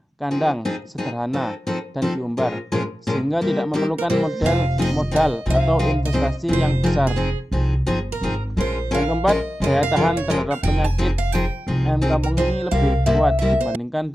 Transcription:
0.31 F3 C4 D#4 G#4
0.65 F3 C4 D#4 G#4
0.98 F3 C4 D#4 G#4
1.33 F3 C4 D#4 A4
1.67 F3 C4 D#4 A4
2.02 F3 C4 D#4 A4
2.37 A#2 F3 G#3 C#4 F4 A#4
2.72 A#2 F3 G#3 C#4 F4 A#4
3.07 A#2 F3 G#3 C#4 F4 A#4
3.41 C3 G3 A#3 E4 G4
3.74 C3 G3 A#3 E4 G4
3.98 A#4
4.10 C3 G3 A#3 E4 G4 C5
4.42 F1 F3 C4 D#4 G#4
4.46 F5
4.78 F3 C4 D#4 G#4 D#5
5.11 F3 C4 D#4 G#4
5.16 D#5
5.46 C2 F3 C4 D#4 G#4
5.50 F5
5.79 F3 C4 D#4 G#4
6.05 D#5
6.13 F3 C4 D#4 G#4
6.48 F1 F3 C4 D#4 G#4
6.53 C5
6.83 F3 C4 D#4 G#4 A#4
7.07 G#4
7.16 F3 C4 D#4 G#4
7.51 C2 F3 C4 D#4 G#4
7.86 G1 F3 C4 D#4 G#4
8.12 A#4
8.21 G#1 F3 C4 D#4 G#4
8.57 A#1 F3 G#3 C#4 F4 A#4 C5
8.91 F3 G#3 C#4 F4 A#4 F5
9.27 F3 G#3 C#4 F4 A#4 D#5
9.60 F1 F3 G#3 C#4 F4 A#4 D#5
9.83 F5
9.96 F3 G#3 C#4 F4 A#4
10.17 C#5
10.30 F3 G#3 C#4 F4 A#4 D#5
10.51 F5
10.63 F1 F3 C4 D#4 G#4 G5
10.84 G#5
10.98 F3 C4 D#4 G#4
11.18 F5
11.32 F3 C4 D#4 G#4 G5
11.67 C2 F3 C4 D#4 G#4
12.01 F3 C4 D#4 G#4
12.23 A#4
12.37 F3 C4 D#4 G#4 C5
12.71 C2 C3 G3 A#3 E4 G4 F5
13.06 C3 G3 A#3 E4 G4 E5
13.39 C3 G3 A#3 E4 G4 E5
13.61 C5

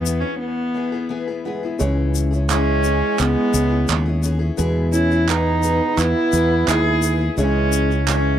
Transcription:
Already playing: E2 E3 G#3 B3 E4 B4 E5
0.05 E3 B3 E4 G#4, shaker
0.20 C#4 E4 G#4
0.24 B3
0.39 B3
0.74 E3 B3 E4 G#4
0.92 B3 E4 G#4
1.09 E3 B3 E4 G#4
1.28 B3 E4 G#4
1.45 E3 G#3 B3 E4 G#4 B4 F#5
1.63 B3 E4 G#4
1.79 C#2 C#3 E3 G#3 C#4 E4 G#4 C#5 E5, shaker
2.15 shaker
2.31 C#4 E4 G#4, shaker
2.48 C#3 E3 G#3 C#4 E4 G#4, clap, shaker
2.83 E3 C#4 E4 G#4, shaker
3.19 C#2 G#3 B3, clap, shaker
3.53 C#2 E3 C#4 E4 G#4, shaker
3.70 C#4 E4 G#4
3.88 D#2 C#3 E3 C#4 E4 G#4, clap, shaker
4.06 C#4 E4 G#4
4.23 E3 C#4 E4 G#4, shaker
4.39 C#4 E4 G#4
4.57 E2 B2 E3 G#3 B3 E4 G#4 B4, shaker
4.92 C#4 E4, shaker
5.10 B3 E4 G#4, shaker
5.28 E3 B3 D#4 G#4, clap, shaker
5.62 E3 B3 G#4, shaker
5.97 E2 B3 E4, clap, shaker
6.33 E2 E3 B3 E4 G#4, shaker
6.51 B3 E4 G#4
6.67 D#2 E3 G#3 B3 E4 G#4 B4 E5, clap, shaker
6.84 B3 E4 G#4
7.01 E3 B3 E4 G#4, shaker
7.19 B3 E4 G#4
7.37 C#2 C#3 E3 G#3 C#4 E4 G#4 C#5 E5, shaker
7.72 shaker
7.90 C#4 E4 G#4, shaker
8.07 C#3 E3 G#3 C#4 E4 G#4, clap, shaker

